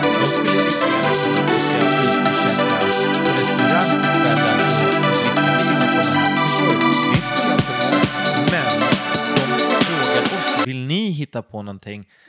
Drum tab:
HH |xxoxxxoxxxoxxxox|xxoxxxoxxxoxxxox|xxoxxxoxxxoxxxox|xxoxxxoxxxoxxxox|
TB |----------------|----------------|----------------|----------------|
SD |----------------|----------------|----------------|----------------|
BD |----------------|----------------|----------------|----------------|

HH |xxoxxxoxxxoxxxox|xxoxxxoxxxoxxxox|
TB |xxxxxxxxxxxxxxxx|xxxxxxxxxxxxxxxx|
SD |o---o---o---o---|o---o---o---o---|
BD |o---o---o---o---|o-o-o---o---o---|